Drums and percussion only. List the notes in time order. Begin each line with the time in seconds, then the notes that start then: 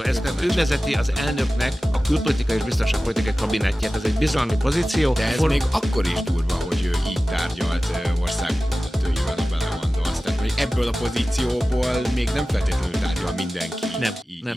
0.05 kick, closed hi-hat, ride, tambourine
0.16 closed hi-hat, ride, tambourine
0.27 cross-stick, open hi-hat, ride, tambourine
0.39 closed hi-hat, ride, tambourine
0.49 kick, snare, closed hi-hat, ride, tambourine
0.61 cross-stick, closed hi-hat, ride
0.72 open hi-hat, ride, tambourine
0.83 closed hi-hat, ride, tambourine
0.94 kick, cross-stick, closed hi-hat, ride, tambourine
1.05 closed hi-hat, ride
1.16 open hi-hat, ride, tambourine
1.27 cross-stick, closed hi-hat, ride, tambourine
1.38 kick, snare, closed hi-hat, ride, tambourine
1.50 closed hi-hat, ride, tambourine
1.61 cross-stick, open hi-hat, ride, tambourine
1.72 closed hi-hat, ride, tambourine
1.83 kick, closed hi-hat, ride, tambourine
1.94 cross-stick, closed hi-hat, ride, tambourine
2.05 open hi-hat, ride, tambourine
2.16 closed hi-hat, ride, tambourine
2.27 kick, cross-stick, snare, closed hi-hat, ride, tambourine
2.38 closed hi-hat, ride
2.49 open hi-hat, ride, tambourine
2.61 cross-stick, closed hi-hat, ride, tambourine
2.72 kick, closed hi-hat, ride, tambourine
2.83 closed hi-hat, ride
2.94 cross-stick, open hi-hat, ride, tambourine
3.05 closed hi-hat, ride, tambourine
3.16 kick, snare, closed hi-hat, ride, tambourine
3.27 cross-stick, closed hi-hat, ride, tambourine
3.38 open hi-hat, ride, tambourine
3.50 closed hi-hat, ride, tambourine
3.61 kick, cross-stick, closed hi-hat, ride, tambourine
3.72 closed hi-hat, ride, tambourine
3.83 open hi-hat, ride, tambourine
3.94 cross-stick, closed hi-hat, ride, tambourine
4.05 kick, snare, closed hi-hat, ride, tambourine
4.16 closed hi-hat, ride
4.27 cross-stick, open hi-hat, ride, tambourine
4.39 closed hi-hat, ride, tambourine
4.49 kick, closed hi-hat, ride, tambourine
4.61 cross-stick, closed hi-hat, ride
4.72 open hi-hat, ride, tambourine
4.83 closed hi-hat, ride, tambourine
4.94 kick, cross-stick, snare, closed hi-hat, ride, tambourine
5.05 closed hi-hat, ride, tambourine
5.16 open hi-hat, ride, tambourine
5.27 cross-stick, closed hi-hat, ride, tambourine
5.38 kick, closed hi-hat, ride, tambourine
5.50 closed hi-hat, ride, tambourine
5.61 cross-stick, open hi-hat, ride, tambourine
5.72 closed hi-hat, ride, tambourine
5.83 kick, snare, closed hi-hat, ride, tambourine
5.94 cross-stick, closed hi-hat, ride
6.05 open hi-hat, ride, tambourine
6.16 closed hi-hat, ride, tambourine
6.27 kick, cross-stick, closed hi-hat, ride, tambourine
6.39 closed hi-hat, ride
6.50 open hi-hat, ride, tambourine
6.61 cross-stick, closed hi-hat, ride, tambourine
6.72 kick, snare, closed hi-hat, ride, tambourine
6.83 closed hi-hat, ride, tambourine
6.94 cross-stick, open hi-hat, ride, tambourine
7.05 closed hi-hat, ride, tambourine
7.16 kick, closed hi-hat, ride, tambourine
7.27 closed hi-hat, ride, tambourine
7.38 cross-stick, open hi-hat, ride, tambourine
7.50 closed hi-hat, ride, tambourine
7.61 kick, snare, closed hi-hat, ride, tambourine
7.72 cross-stick, closed hi-hat, ride
7.83 open hi-hat, ride, tambourine
7.94 closed hi-hat, ride, tambourine
8.05 kick, cross-stick, closed hi-hat, ride, tambourine
8.16 closed hi-hat, ride
8.27 open hi-hat, ride, tambourine
8.39 cross-stick, closed hi-hat, ride, tambourine
8.49 kick, snare, closed hi-hat, ride, tambourine
8.61 closed hi-hat, ride, tambourine
8.72 cross-stick, open hi-hat, ride, tambourine
8.83 closed hi-hat, ride, tambourine
8.94 kick, closed hi-hat, ride, tambourine
9.05 cross-stick, closed hi-hat, ride, tambourine
9.16 open hi-hat, ride, tambourine
9.27 closed hi-hat, ride, tambourine
9.38 kick, cross-stick, snare, closed hi-hat, ride, tambourine
9.50 closed hi-hat, ride
9.61 open hi-hat, ride, tambourine
9.72 cross-stick, closed hi-hat, ride, tambourine
9.83 kick, closed hi-hat, ride, tambourine
9.94 closed hi-hat, ride
10.05 cross-stick, open hi-hat, ride, tambourine
10.16 closed hi-hat, ride, tambourine
10.27 kick, snare, closed hi-hat, ride, tambourine
10.39 cross-stick, closed hi-hat, ride, tambourine
10.50 open hi-hat, ride, tambourine
10.61 closed hi-hat, ride, tambourine
10.72 kick, cross-stick, closed hi-hat, ride, tambourine
10.83 closed hi-hat, ride, tambourine
10.94 open hi-hat, ride, tambourine
11.05 cross-stick, closed hi-hat, ride, tambourine
11.16 kick, snare, closed hi-hat, ride, tambourine
11.27 closed hi-hat, ride
11.38 cross-stick, open hi-hat, ride, tambourine
11.50 closed hi-hat, ride, tambourine
11.61 kick, closed hi-hat, ride, tambourine
11.72 cross-stick, closed hi-hat, ride
11.83 open hi-hat, ride, tambourine
11.94 closed hi-hat, ride, tambourine
12.05 kick, cross-stick, snare, closed hi-hat, ride, tambourine
12.16 closed hi-hat, ride, tambourine
12.27 open hi-hat, ride, tambourine
12.39 cross-stick, closed hi-hat, ride, tambourine
12.49 kick, closed hi-hat, ride, tambourine
12.61 closed hi-hat, ride, tambourine
12.72 cross-stick, open hi-hat, ride, tambourine
12.83 closed hi-hat, ride, tambourine
12.94 kick, snare, closed hi-hat, ride, tambourine
13.05 cross-stick, snare, closed hi-hat, ride, tambourine
13.16 open hi-hat, ride, tambourine
13.27 closed hi-hat, ride, tambourine
13.38 cross-stick, closed hi-hat, ride, tambourine
13.50 closed hi-hat, ride, tambourine
13.61 open hi-hat, ride, tambourine
13.72 cross-stick, closed hi-hat, ride, tambourine
13.83 snare, closed hi-hat, ride, tambourine
13.94 closed hi-hat, ride, tambourine
14.05 cross-stick, open hi-hat, ride, tambourine
14.16 closed hi-hat, ride, tambourine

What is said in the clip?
Ez főtanácsadó. ő vezeti az elnöknek a külpolitikai és biztonságpolitikai kabinetjét. Ez egy bizalmi pozíció. De ez For... még akkor is durva, hogy ő így tárgyalt országok vezetőivel, ha belegondolsz. Tehát hogy ebből a pozícióból Trumpval még nem feltétlenül tárgyal mindenki. Nem, így, nem.